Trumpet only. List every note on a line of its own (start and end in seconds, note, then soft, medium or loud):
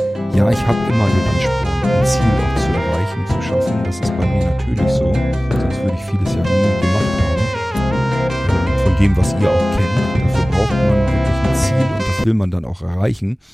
0.53 0.91 G#4 medium
0.90 1.48 C5 loud
1.46 1.64 A#4 loud
1.65 1.85 G#4 medium
1.84 2.03 F4 medium
2.02 2.40 G4 medium
2.38 2.60 G#4 medium
2.58 2.79 G4 medium
2.77 3.13 A#4 medium
6.45 6.79 C5 loud
6.82 7.37 C#5 loud
7.36 7.56 C5 loud
7.54 7.74 A#4 medium
7.72 7.93 G#4 medium
7.92 8.29 A#4 loud
8.29 8.47 C5 medium
8.48 8.68 A#4 medium
8.66 9.04 C5 medium
9.42 9.80 G#4 loud
9.78 10.15 C5 loud
10.35 10.43 A#4 loud
10.52 10.72 G#4 loud
10.70 10.92 F4 medium
10.90 11.99 E4 medium
12.00 12.24 C5 loud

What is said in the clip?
ja, ich habe immer den Ansporn, ein Ziel auch zu erreichen, zu schaffen. Das ist bei mir natürlich so. Sonst würde ich vieles ja nie gemacht haben. Ähm, von dem, was ihr auch kennt. Dafür braucht man wirklich ein Ziel und das will man dann auch erreichen.